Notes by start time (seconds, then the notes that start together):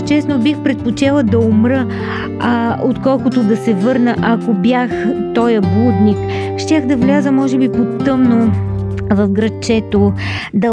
Already playing: A2 D4
0.08 F#3
0.29 D4
0.79 A#2
1.04 A2
1.27 G2
1.51 G3
1.75 A#3
1.99 A4
2.23 D4
2.48 A#4
2.69 C3
2.95 G3
3.19 A#3
3.31 C4
3.44 G4
3.68 D4
3.80 E4
3.93 A4
4.17 F3 C4
4.91 F4
5.15 C4
5.38 C4
5.62 G2 G4
5.87 G3
6.11 G4
6.34 D4
7.02 C3 G3
7.73 A#3
7.99 A#2 C4
8.23 A2 G3
8.46 G2
9.46 D4
9.73 A#4
9.96 G2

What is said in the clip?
честно, бих предпочела да умра, а, отколкото да се върна, ако бях тоя блудник. Щях да вляза, може би, по тъмно в градчето, да